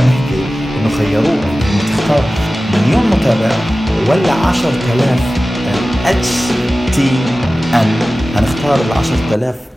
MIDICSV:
0, 0, Header, 1, 3, 480
1, 0, Start_track
1, 0, Tempo, 376176
1, 142, Time_signature, 4, 2, 24, 8
1, 11922, End_track
2, 0, Start_track
2, 0, Title_t, "Distorted electric guitar"
2, 0, Program_c, 0, 30
2, 90, Note_on_c, 0, 50, 86
2, 115, Note_on_c, 0, 57, 114
2, 129, Note_on_c, 0, 62, 100
2, 339, Note_off_c, 0, 62, 0
2, 354, Note_on_c, 0, 62, 76
2, 382, Note_off_c, 0, 57, 0
2, 397, Note_on_c, 0, 57, 62
2, 564, Note_off_c, 0, 50, 0
2, 580, Note_on_c, 0, 50, 100
2, 585, Note_off_c, 0, 57, 0
2, 601, Note_on_c, 0, 57, 103
2, 602, Note_off_c, 0, 62, 0
2, 618, Note_on_c, 0, 62, 117
2, 836, Note_off_c, 0, 62, 0
2, 851, Note_on_c, 0, 62, 77
2, 867, Note_off_c, 0, 57, 0
2, 883, Note_on_c, 0, 57, 64
2, 1067, Note_off_c, 0, 50, 0
2, 1082, Note_on_c, 0, 50, 89
2, 1091, Note_off_c, 0, 57, 0
2, 1106, Note_on_c, 0, 57, 84
2, 1115, Note_off_c, 0, 62, 0
2, 1130, Note_on_c, 0, 62, 93
2, 1324, Note_off_c, 0, 62, 0
2, 1339, Note_off_c, 0, 57, 0
2, 1339, Note_on_c, 0, 62, 105
2, 1354, Note_on_c, 0, 57, 83
2, 1359, Note_off_c, 0, 50, 0
2, 1375, Note_on_c, 0, 50, 74
2, 1558, Note_off_c, 0, 50, 0
2, 1573, Note_on_c, 0, 50, 82
2, 1580, Note_off_c, 0, 57, 0
2, 1595, Note_on_c, 0, 57, 89
2, 1605, Note_off_c, 0, 62, 0
2, 1620, Note_on_c, 0, 62, 82
2, 1796, Note_off_c, 0, 62, 0
2, 1811, Note_on_c, 0, 62, 71
2, 1843, Note_off_c, 0, 57, 0
2, 1859, Note_on_c, 0, 57, 59
2, 2037, Note_off_c, 0, 50, 0
2, 2039, Note_off_c, 0, 62, 0
2, 2042, Note_on_c, 0, 45, 100
2, 2045, Note_off_c, 0, 57, 0
2, 2055, Note_on_c, 0, 52, 101
2, 2060, Note_on_c, 0, 57, 105
2, 2285, Note_off_c, 0, 45, 0
2, 2290, Note_on_c, 0, 45, 85
2, 2303, Note_off_c, 0, 52, 0
2, 2308, Note_on_c, 0, 52, 96
2, 2309, Note_off_c, 0, 57, 0
2, 2314, Note_on_c, 0, 57, 100
2, 2530, Note_off_c, 0, 45, 0
2, 2535, Note_on_c, 0, 45, 97
2, 2537, Note_off_c, 0, 52, 0
2, 2542, Note_on_c, 0, 52, 111
2, 2551, Note_off_c, 0, 57, 0
2, 2556, Note_on_c, 0, 57, 99
2, 2755, Note_off_c, 0, 45, 0
2, 2763, Note_off_c, 0, 52, 0
2, 2771, Note_on_c, 0, 45, 92
2, 2775, Note_off_c, 0, 57, 0
2, 2778, Note_on_c, 0, 52, 88
2, 2790, Note_on_c, 0, 57, 100
2, 2976, Note_off_c, 0, 45, 0
2, 2984, Note_off_c, 0, 52, 0
2, 2991, Note_on_c, 0, 45, 104
2, 2996, Note_off_c, 0, 57, 0
2, 2999, Note_on_c, 0, 52, 111
2, 3011, Note_on_c, 0, 57, 111
2, 3216, Note_off_c, 0, 45, 0
2, 3229, Note_off_c, 0, 52, 0
2, 3232, Note_on_c, 0, 45, 88
2, 3236, Note_off_c, 0, 57, 0
2, 3244, Note_on_c, 0, 52, 100
2, 3251, Note_on_c, 0, 57, 100
2, 3465, Note_off_c, 0, 45, 0
2, 3478, Note_off_c, 0, 57, 0
2, 3479, Note_off_c, 0, 52, 0
2, 3481, Note_on_c, 0, 45, 92
2, 3493, Note_on_c, 0, 57, 87
2, 3494, Note_on_c, 0, 52, 100
2, 3742, Note_off_c, 0, 45, 0
2, 3742, Note_off_c, 0, 52, 0
2, 3749, Note_off_c, 0, 57, 0
2, 3757, Note_on_c, 0, 45, 89
2, 3757, Note_on_c, 0, 52, 84
2, 3764, Note_on_c, 0, 57, 95
2, 3973, Note_off_c, 0, 45, 0
2, 3988, Note_on_c, 0, 45, 98
2, 3992, Note_off_c, 0, 52, 0
2, 3996, Note_off_c, 0, 57, 0
2, 4007, Note_on_c, 0, 52, 109
2, 4011, Note_on_c, 0, 57, 108
2, 4194, Note_off_c, 0, 45, 0
2, 4200, Note_off_c, 0, 52, 0
2, 4206, Note_off_c, 0, 57, 0
2, 4210, Note_on_c, 0, 45, 97
2, 4216, Note_on_c, 0, 52, 98
2, 4221, Note_on_c, 0, 57, 96
2, 4438, Note_off_c, 0, 45, 0
2, 4440, Note_off_c, 0, 52, 0
2, 4447, Note_off_c, 0, 57, 0
2, 4453, Note_on_c, 0, 45, 100
2, 4455, Note_on_c, 0, 52, 104
2, 4462, Note_on_c, 0, 57, 104
2, 4699, Note_off_c, 0, 45, 0
2, 4701, Note_off_c, 0, 52, 0
2, 4710, Note_off_c, 0, 57, 0
2, 4714, Note_on_c, 0, 45, 88
2, 4716, Note_on_c, 0, 52, 83
2, 4725, Note_on_c, 0, 57, 97
2, 4935, Note_off_c, 0, 45, 0
2, 4949, Note_off_c, 0, 52, 0
2, 4951, Note_on_c, 0, 45, 92
2, 4956, Note_off_c, 0, 57, 0
2, 4964, Note_on_c, 0, 52, 111
2, 4971, Note_on_c, 0, 57, 120
2, 5175, Note_off_c, 0, 52, 0
2, 5181, Note_off_c, 0, 45, 0
2, 5190, Note_on_c, 0, 52, 97
2, 5196, Note_on_c, 0, 45, 89
2, 5198, Note_off_c, 0, 57, 0
2, 5213, Note_on_c, 0, 57, 104
2, 5426, Note_off_c, 0, 45, 0
2, 5441, Note_off_c, 0, 52, 0
2, 5442, Note_on_c, 0, 45, 102
2, 5443, Note_off_c, 0, 57, 0
2, 5456, Note_on_c, 0, 52, 100
2, 5458, Note_on_c, 0, 57, 105
2, 5653, Note_off_c, 0, 45, 0
2, 5661, Note_off_c, 0, 52, 0
2, 5661, Note_off_c, 0, 57, 0
2, 5682, Note_on_c, 0, 47, 103
2, 5696, Note_on_c, 0, 59, 111
2, 5697, Note_on_c, 0, 54, 104
2, 5894, Note_off_c, 0, 47, 0
2, 5899, Note_on_c, 0, 47, 108
2, 5908, Note_off_c, 0, 54, 0
2, 5909, Note_off_c, 0, 59, 0
2, 5913, Note_on_c, 0, 54, 113
2, 5914, Note_on_c, 0, 59, 106
2, 6125, Note_off_c, 0, 47, 0
2, 6130, Note_on_c, 0, 47, 84
2, 6136, Note_off_c, 0, 54, 0
2, 6137, Note_off_c, 0, 59, 0
2, 6141, Note_on_c, 0, 54, 94
2, 6142, Note_on_c, 0, 59, 90
2, 6365, Note_off_c, 0, 47, 0
2, 6369, Note_off_c, 0, 54, 0
2, 6370, Note_on_c, 0, 47, 93
2, 6373, Note_off_c, 0, 59, 0
2, 6374, Note_on_c, 0, 54, 100
2, 6379, Note_on_c, 0, 59, 105
2, 6594, Note_off_c, 0, 47, 0
2, 6610, Note_on_c, 0, 47, 95
2, 6612, Note_off_c, 0, 54, 0
2, 6621, Note_off_c, 0, 59, 0
2, 6626, Note_on_c, 0, 59, 110
2, 6627, Note_on_c, 0, 54, 94
2, 6822, Note_off_c, 0, 47, 0
2, 6830, Note_off_c, 0, 54, 0
2, 6837, Note_on_c, 0, 47, 106
2, 6845, Note_on_c, 0, 54, 100
2, 6857, Note_off_c, 0, 59, 0
2, 6862, Note_on_c, 0, 59, 118
2, 7070, Note_off_c, 0, 47, 0
2, 7086, Note_on_c, 0, 47, 84
2, 7091, Note_off_c, 0, 54, 0
2, 7105, Note_off_c, 0, 59, 0
2, 7107, Note_on_c, 0, 54, 91
2, 7110, Note_on_c, 0, 59, 110
2, 7337, Note_off_c, 0, 47, 0
2, 7345, Note_off_c, 0, 54, 0
2, 7352, Note_on_c, 0, 47, 93
2, 7360, Note_on_c, 0, 54, 100
2, 7375, Note_off_c, 0, 59, 0
2, 7380, Note_on_c, 0, 59, 105
2, 7585, Note_off_c, 0, 47, 0
2, 7601, Note_on_c, 0, 47, 87
2, 7603, Note_off_c, 0, 54, 0
2, 7608, Note_off_c, 0, 59, 0
2, 7613, Note_on_c, 0, 59, 99
2, 7618, Note_on_c, 0, 54, 106
2, 7817, Note_off_c, 0, 54, 0
2, 7818, Note_off_c, 0, 47, 0
2, 7832, Note_on_c, 0, 54, 108
2, 7833, Note_on_c, 0, 47, 86
2, 7839, Note_off_c, 0, 59, 0
2, 7844, Note_on_c, 0, 59, 100
2, 8044, Note_off_c, 0, 47, 0
2, 8045, Note_off_c, 0, 54, 0
2, 8059, Note_on_c, 0, 47, 92
2, 8060, Note_on_c, 0, 54, 96
2, 8071, Note_off_c, 0, 59, 0
2, 8076, Note_on_c, 0, 59, 98
2, 8303, Note_off_c, 0, 54, 0
2, 8304, Note_off_c, 0, 47, 0
2, 8319, Note_on_c, 0, 47, 96
2, 8319, Note_on_c, 0, 54, 103
2, 8328, Note_off_c, 0, 59, 0
2, 8333, Note_on_c, 0, 59, 108
2, 8521, Note_off_c, 0, 47, 0
2, 8536, Note_on_c, 0, 47, 85
2, 8542, Note_off_c, 0, 54, 0
2, 8553, Note_off_c, 0, 59, 0
2, 8557, Note_on_c, 0, 54, 93
2, 8558, Note_on_c, 0, 59, 109
2, 8761, Note_off_c, 0, 54, 0
2, 8762, Note_off_c, 0, 47, 0
2, 8777, Note_on_c, 0, 47, 89
2, 8777, Note_on_c, 0, 54, 99
2, 8785, Note_off_c, 0, 59, 0
2, 8790, Note_on_c, 0, 59, 100
2, 9006, Note_off_c, 0, 47, 0
2, 9015, Note_off_c, 0, 54, 0
2, 9021, Note_off_c, 0, 59, 0
2, 9021, Note_on_c, 0, 47, 82
2, 9026, Note_on_c, 0, 59, 116
2, 9030, Note_on_c, 0, 54, 82
2, 9237, Note_off_c, 0, 47, 0
2, 9246, Note_off_c, 0, 54, 0
2, 9252, Note_on_c, 0, 47, 88
2, 9261, Note_on_c, 0, 54, 99
2, 9264, Note_off_c, 0, 59, 0
2, 9269, Note_on_c, 0, 59, 97
2, 9481, Note_off_c, 0, 47, 0
2, 9485, Note_off_c, 0, 54, 0
2, 9502, Note_on_c, 0, 40, 100
2, 9510, Note_on_c, 0, 47, 108
2, 9518, Note_on_c, 0, 52, 120
2, 9730, Note_off_c, 0, 47, 0
2, 9738, Note_off_c, 0, 40, 0
2, 9743, Note_on_c, 0, 40, 105
2, 9755, Note_on_c, 0, 47, 106
2, 9760, Note_off_c, 0, 52, 0
2, 9766, Note_on_c, 0, 52, 124
2, 9975, Note_off_c, 0, 40, 0
2, 9990, Note_off_c, 0, 47, 0
2, 9991, Note_on_c, 0, 40, 83
2, 9996, Note_off_c, 0, 52, 0
2, 10001, Note_on_c, 0, 52, 98
2, 10006, Note_on_c, 0, 47, 94
2, 10202, Note_off_c, 0, 40, 0
2, 10217, Note_off_c, 0, 47, 0
2, 10217, Note_on_c, 0, 40, 98
2, 10230, Note_off_c, 0, 52, 0
2, 10233, Note_on_c, 0, 47, 96
2, 10246, Note_on_c, 0, 52, 114
2, 10447, Note_off_c, 0, 40, 0
2, 10456, Note_off_c, 0, 47, 0
2, 10462, Note_on_c, 0, 40, 76
2, 10463, Note_off_c, 0, 52, 0
2, 10471, Note_on_c, 0, 47, 96
2, 10478, Note_on_c, 0, 52, 95
2, 10683, Note_off_c, 0, 40, 0
2, 10692, Note_off_c, 0, 47, 0
2, 10697, Note_off_c, 0, 52, 0
2, 10698, Note_on_c, 0, 40, 106
2, 10707, Note_on_c, 0, 47, 105
2, 10712, Note_on_c, 0, 52, 124
2, 10904, Note_off_c, 0, 40, 0
2, 10920, Note_on_c, 0, 40, 90
2, 10922, Note_off_c, 0, 47, 0
2, 10930, Note_off_c, 0, 52, 0
2, 10937, Note_on_c, 0, 47, 98
2, 10946, Note_on_c, 0, 52, 97
2, 11154, Note_off_c, 0, 40, 0
2, 11163, Note_off_c, 0, 47, 0
2, 11167, Note_off_c, 0, 52, 0
2, 11169, Note_on_c, 0, 40, 92
2, 11178, Note_on_c, 0, 47, 102
2, 11182, Note_on_c, 0, 52, 107
2, 11407, Note_off_c, 0, 47, 0
2, 11410, Note_off_c, 0, 40, 0
2, 11420, Note_off_c, 0, 52, 0
2, 11422, Note_on_c, 0, 47, 92
2, 11425, Note_on_c, 0, 40, 92
2, 11435, Note_on_c, 0, 52, 117
2, 11637, Note_off_c, 0, 40, 0
2, 11639, Note_off_c, 0, 47, 0
2, 11652, Note_on_c, 0, 40, 99
2, 11654, Note_on_c, 0, 47, 118
2, 11658, Note_off_c, 0, 52, 0
2, 11673, Note_on_c, 0, 52, 120
2, 11882, Note_off_c, 0, 40, 0
2, 11898, Note_off_c, 0, 47, 0
2, 11906, Note_off_c, 0, 52, 0
2, 11922, Note_off_c, 0, 59, 0
2, 11922, End_track
3, 0, Start_track
3, 0, Title_t, "Drums"
3, 1569, Note_on_c, 9, 38, 58
3, 1697, Note_off_c, 9, 38, 0
3, 1816, Note_on_c, 9, 43, 84
3, 1943, Note_off_c, 9, 43, 0
3, 2054, Note_on_c, 9, 49, 121
3, 2057, Note_on_c, 9, 36, 116
3, 2181, Note_off_c, 9, 49, 0
3, 2185, Note_off_c, 9, 36, 0
3, 2296, Note_on_c, 9, 51, 81
3, 2424, Note_off_c, 9, 51, 0
3, 2529, Note_on_c, 9, 51, 115
3, 2531, Note_on_c, 9, 38, 115
3, 2656, Note_off_c, 9, 51, 0
3, 2659, Note_off_c, 9, 38, 0
3, 2774, Note_on_c, 9, 51, 84
3, 2777, Note_on_c, 9, 36, 81
3, 2901, Note_off_c, 9, 51, 0
3, 2905, Note_off_c, 9, 36, 0
3, 3011, Note_on_c, 9, 51, 118
3, 3017, Note_on_c, 9, 36, 117
3, 3139, Note_off_c, 9, 51, 0
3, 3144, Note_off_c, 9, 36, 0
3, 3246, Note_on_c, 9, 51, 86
3, 3373, Note_off_c, 9, 51, 0
3, 3484, Note_on_c, 9, 51, 110
3, 3486, Note_on_c, 9, 38, 109
3, 3611, Note_off_c, 9, 51, 0
3, 3614, Note_off_c, 9, 38, 0
3, 3738, Note_on_c, 9, 51, 86
3, 3741, Note_on_c, 9, 36, 93
3, 3865, Note_off_c, 9, 51, 0
3, 3868, Note_off_c, 9, 36, 0
3, 3983, Note_on_c, 9, 51, 127
3, 3985, Note_on_c, 9, 36, 120
3, 4111, Note_off_c, 9, 51, 0
3, 4113, Note_off_c, 9, 36, 0
3, 4229, Note_on_c, 9, 51, 81
3, 4357, Note_off_c, 9, 51, 0
3, 4472, Note_on_c, 9, 51, 104
3, 4475, Note_on_c, 9, 38, 115
3, 4600, Note_off_c, 9, 51, 0
3, 4602, Note_off_c, 9, 38, 0
3, 4704, Note_on_c, 9, 36, 82
3, 4704, Note_on_c, 9, 51, 83
3, 4831, Note_off_c, 9, 51, 0
3, 4832, Note_off_c, 9, 36, 0
3, 4939, Note_on_c, 9, 36, 125
3, 4943, Note_on_c, 9, 51, 118
3, 5067, Note_off_c, 9, 36, 0
3, 5071, Note_off_c, 9, 51, 0
3, 5180, Note_on_c, 9, 51, 73
3, 5307, Note_off_c, 9, 51, 0
3, 5415, Note_on_c, 9, 51, 106
3, 5417, Note_on_c, 9, 38, 120
3, 5542, Note_off_c, 9, 51, 0
3, 5545, Note_off_c, 9, 38, 0
3, 5658, Note_on_c, 9, 51, 78
3, 5659, Note_on_c, 9, 36, 118
3, 5786, Note_off_c, 9, 51, 0
3, 5787, Note_off_c, 9, 36, 0
3, 5905, Note_on_c, 9, 51, 97
3, 6032, Note_off_c, 9, 51, 0
3, 6134, Note_on_c, 9, 51, 80
3, 6262, Note_off_c, 9, 51, 0
3, 6367, Note_on_c, 9, 51, 98
3, 6370, Note_on_c, 9, 38, 104
3, 6495, Note_off_c, 9, 51, 0
3, 6497, Note_off_c, 9, 38, 0
3, 6605, Note_on_c, 9, 51, 80
3, 6614, Note_on_c, 9, 36, 84
3, 6732, Note_off_c, 9, 51, 0
3, 6741, Note_off_c, 9, 36, 0
3, 6829, Note_on_c, 9, 51, 127
3, 6851, Note_on_c, 9, 36, 120
3, 6956, Note_off_c, 9, 51, 0
3, 6979, Note_off_c, 9, 36, 0
3, 7082, Note_on_c, 9, 51, 82
3, 7209, Note_off_c, 9, 51, 0
3, 7321, Note_on_c, 9, 51, 113
3, 7324, Note_on_c, 9, 38, 109
3, 7449, Note_off_c, 9, 51, 0
3, 7451, Note_off_c, 9, 38, 0
3, 7564, Note_on_c, 9, 51, 86
3, 7574, Note_on_c, 9, 36, 86
3, 7692, Note_off_c, 9, 51, 0
3, 7702, Note_off_c, 9, 36, 0
3, 7813, Note_on_c, 9, 51, 112
3, 7816, Note_on_c, 9, 36, 112
3, 7941, Note_off_c, 9, 51, 0
3, 7944, Note_off_c, 9, 36, 0
3, 8048, Note_on_c, 9, 51, 92
3, 8176, Note_off_c, 9, 51, 0
3, 8287, Note_on_c, 9, 51, 107
3, 8290, Note_on_c, 9, 38, 105
3, 8415, Note_off_c, 9, 51, 0
3, 8418, Note_off_c, 9, 38, 0
3, 8528, Note_on_c, 9, 51, 84
3, 8537, Note_on_c, 9, 36, 87
3, 8655, Note_off_c, 9, 51, 0
3, 8664, Note_off_c, 9, 36, 0
3, 8769, Note_on_c, 9, 51, 115
3, 8775, Note_on_c, 9, 36, 114
3, 8897, Note_off_c, 9, 51, 0
3, 8903, Note_off_c, 9, 36, 0
3, 9010, Note_on_c, 9, 51, 80
3, 9137, Note_off_c, 9, 51, 0
3, 9254, Note_on_c, 9, 38, 61
3, 9382, Note_off_c, 9, 38, 0
3, 9480, Note_on_c, 9, 43, 107
3, 9607, Note_off_c, 9, 43, 0
3, 9729, Note_on_c, 9, 49, 100
3, 9729, Note_on_c, 9, 51, 117
3, 9856, Note_off_c, 9, 49, 0
3, 9856, Note_off_c, 9, 51, 0
3, 9983, Note_on_c, 9, 51, 86
3, 10111, Note_off_c, 9, 51, 0
3, 10216, Note_on_c, 9, 51, 97
3, 10219, Note_on_c, 9, 38, 112
3, 10344, Note_off_c, 9, 51, 0
3, 10346, Note_off_c, 9, 38, 0
3, 10451, Note_on_c, 9, 51, 77
3, 10455, Note_on_c, 9, 36, 81
3, 10579, Note_off_c, 9, 51, 0
3, 10583, Note_off_c, 9, 36, 0
3, 10681, Note_on_c, 9, 51, 116
3, 10695, Note_on_c, 9, 36, 115
3, 10809, Note_off_c, 9, 51, 0
3, 10823, Note_off_c, 9, 36, 0
3, 10935, Note_on_c, 9, 51, 82
3, 11063, Note_off_c, 9, 51, 0
3, 11170, Note_on_c, 9, 51, 102
3, 11172, Note_on_c, 9, 38, 113
3, 11297, Note_off_c, 9, 51, 0
3, 11300, Note_off_c, 9, 38, 0
3, 11425, Note_on_c, 9, 36, 92
3, 11431, Note_on_c, 9, 51, 83
3, 11553, Note_off_c, 9, 36, 0
3, 11558, Note_off_c, 9, 51, 0
3, 11669, Note_on_c, 9, 36, 119
3, 11687, Note_on_c, 9, 51, 106
3, 11797, Note_off_c, 9, 36, 0
3, 11814, Note_off_c, 9, 51, 0
3, 11922, End_track
0, 0, End_of_file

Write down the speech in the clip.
نحكي إنه خيروك إنه تختار مليون متابع ولا 10000 HT N هنختار ال 10000